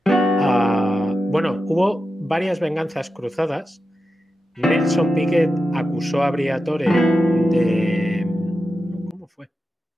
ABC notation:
X:1
M:4/4
L:1/8
Q:"Swing" 1/4=53
K:G
V:1 name="Hollow-body jazz guitar"
[G,B,DF]8 | [D,=F,CE]4 [G,,F,B,E]4 |]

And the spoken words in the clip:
bueno, hubo varias venganzas cruzadas. Nelson Piquet acusó a Briatore de... ¿Cómo fue?